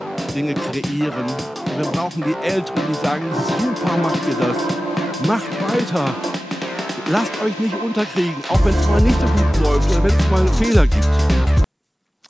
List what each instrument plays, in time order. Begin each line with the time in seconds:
0.01 analog synth bass G1
0.18 snare, closed hi-hat
0.29 kick, closed hi-hat
0.56 analog synth bass C2, tonewheel organ D4 E4 F4 C5, snare
0.73 cross-stick, closed hi-hat
0.84 kick, snare, closed hi-hat
1.01 analog synth bass D2
1.11 analog synth bass D2
1.28 closed hi-hat
1.39 kick, closed hi-hat
1.56 analog synth bass F1, closed hi-hat
1.66 snare
1.83 tonewheel organ D4 E4 F4 C5, closed hi-hat
1.94 kick, snare, closed hi-hat
2.11 closed hi-hat
2.22 analog synth bass C2
2.49 kick, closed hi-hat
2.76 analog synth bass D2, tonewheel organ D4 E4 F4 C5, snare
2.94 closed hi-hat
3.04 analog synth bass D2, kick, snare, closed hi-hat
3.21 analog synth bass C2
3.31 tonewheel organ D4 E4 F4 C5
3.49 snare, closed hi-hat
3.59 analog synth bass D2, kick, closed hi-hat
3.76 closed hi-hat
3.87 analog synth bass C2, snare
4.04 closed hi-hat
4.09 closed hi-hat
4.14 analog synth bass D2, kick, snare, closed hi-hat
4.23 closed hi-hat
4.31 closed hi-hat
4.42 analog synth bass G1, snare
4.59 closed hi-hat
4.69 kick, snare, closed hi-hat
4.97 analog synth bass C2, tonewheel organ D4 E4 F4 C5, snare
5.14 closed hi-hat
5.24 kick, snare, closed hi-hat
5.41 analog synth bass D2
5.52 analog synth bass D2, snare
5.60 snare
5.69 snare, closed hi-hat
5.74 snare
5.79 kick, snare, closed hi-hat
5.96 analog synth bass F1, closed hi-hat
6.07 snare
6.24 tonewheel organ D4 E4 F4 C5, closed hi-hat
6.34 kick, snare, closed hi-hat
6.51 snare, closed hi-hat
6.62 analog synth bass C2, snare
6.79 snare, closed hi-hat
6.89 kick, snare, closed hi-hat
7.06 snare, closed hi-hat
7.17 analog synth bass D2, tonewheel organ D4 E4 F4 C5, snare
7.34 snare, closed hi-hat
7.72 tonewheel organ D4 E4 F4 C5
7.99 snare
8.16 snare
8.44 snare
8.54 analog synth bass D2, tonewheel organ D4 E4 F4 C5, kick, closed hi-hat, crash, shaker
8.72 closed hi-hat, shaker
8.79 shaker
8.82 shaker
8.99 kick, closed hi-hat, shaker
9.10 snare, closed hi-hat, shaker
9.27 cross-stick, shaker
9.29 cross-stick
9.32 cross-stick
9.35 analog synth bass D2, tonewheel organ D4 E4 F4 C5, cross-stick, shaker
9.54 analog synth bass G1, closed hi-hat, shaker
9.65 closed hi-hat, shaker
9.70 shaker
9.74 shaker
9.82 shaker
9.88 cross-stick, shaker
9.92 shaker
10.09 analog synth bass D2, closed hi-hat, shaker
10.19 snare, closed hi-hat, shaker
10.36 closed hi-hat, shaker
10.47 shaker
10.53 shaker
10.56 shaker
10.64 tonewheel organ D4 E4 F4 C5, closed hi-hat, shaker
10.71 closed hi-hat, shaker
10.75 kick, shaker
10.92 analog synth bass D2, closed hi-hat, shaker
11.02 shaker
11.19 cross-stick, closed hi-hat, shaker
11.30 analog synth bass C2, snare, closed hi-hat, shaker
11.47 analog synth bass D2, shaker
11.57 tonewheel organ D4 E4 F4 C5, kick, shaker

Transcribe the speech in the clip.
Dinge kreieren. Und wir brauchen die Älteren, die sagen, super macht ihr das, macht weiter, lasst euch nicht unterkriegen, auch wenn es mal nicht so gut läuft oder wenn es mal einen Fehler gibt.